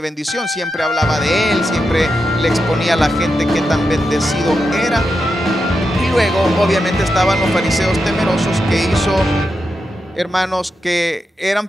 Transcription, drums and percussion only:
1.02 kick medium
1.02 open hi-hat medium
1.51 snare loud
1.51 open hi-hat medium
1.75 kick medium
1.88 kick medium
1.99 kick medium
1.99 open hi-hat medium
2.50 snare loud
2.50 open hi-hat medium
2.98 kick loud
2.98 open hi-hat medium
3.48 snare loud
3.48 open hi-hat medium
3.73 kick medium
3.85 kick medium
3.97 kick medium
3.97 open hi-hat soft
4.47 snare loud
4.47 open hi-hat medium
4.96 kick loud
4.96 open hi-hat soft
5.45 snare loud
5.45 open hi-hat soft
5.70 kick medium
5.82 kick medium
5.95 kick loud
5.95 open hi-hat medium
6.44 snare loud
6.44 open hi-hat medium
6.94 kick loud
6.94 open hi-hat medium
7.44 snare medium
7.44 open hi-hat soft
7.68 kick medium
7.80 kick medium
7.92 kick medium
7.92 snare medium
8.05 snare soft
8.17 high tom medium
8.29 high tom medium
8.43 mid tom medium
8.56 mid tom medium
8.68 floor tom medium
8.81 floor tom medium
8.92 kick loud
8.92 snare medium
9.17 kick loud
9.17 crash medium

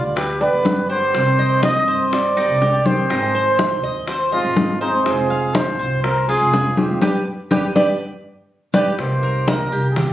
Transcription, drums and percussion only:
0.17 high bongo medium
0.17 high conga soft
0.41 high bongo soft
0.41 high conga soft
0.65 high bongo soft
0.65 low bongo medium
0.65 high conga medium
0.90 high bongo soft
1.14 high bongo medium
1.14 high conga soft
1.39 high conga soft
1.63 high bongo medium
1.63 high conga medium
1.88 high bongo soft
1.88 high conga soft
2.12 high bongo medium
2.12 high conga soft
2.37 high bongo soft
2.37 high conga soft
2.61 high bongo soft
2.61 low bongo medium
2.61 high conga soft
2.86 high bongo soft
2.86 high conga medium
3.10 high bongo medium
3.10 high conga soft
3.34 high conga soft
3.59 high bongo medium
3.59 high conga medium
3.84 high bongo soft
4.08 high bongo medium
4.08 high conga soft
4.32 high bongo soft
4.32 high conga soft
4.56 high bongo soft
4.56 low bongo medium
4.56 high conga medium
4.81 high bongo soft
5.06 high bongo medium
5.06 high conga soft
5.30 high conga soft
5.55 high bongo medium
5.55 high conga loud
5.79 high bongo soft
5.79 high conga soft
6.04 high bongo medium
6.04 high conga soft
6.29 high bongo soft
6.29 high conga soft
6.53 high bongo soft
6.53 low bongo medium
6.53 high conga soft
6.77 high bongo soft
6.77 high conga medium
7.02 low bongo medium
7.02 high conga medium
7.51 low bongo loud
7.51 high conga medium
7.76 low bongo loud
7.76 high conga loud
8.74 low bongo medium
8.74 high conga loud
8.99 high bongo medium
8.99 high conga soft
9.23 high conga soft
9.48 high bongo medium
9.48 high conga medium
9.72 high bongo soft
9.72 high conga soft
9.96 high bongo medium
9.96 high conga soft
9.96 low conga medium

